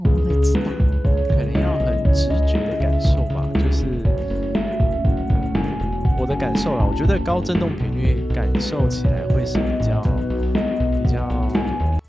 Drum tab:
HH |xxxxxxxxxxxxxxxx|xxxxxxxxxxxxxxxx|xxxxxxxxxxxxxxxx|xxxxxxxxxxxxxxxx|
SD |----o-------o---|----o-------o---|----o-------o---|----o-------o---|
BD |o-----o-o-o-----|o-------o-------|o-----o-o-o-----|o-----o-o-------|

HH |xxxxxxxxxxxxxxxx|xxxxxxxxxxxxxxxx|
SD |----o-------o---|----o-------o---|
BD |o-----o-o-o-----|o-------o-------|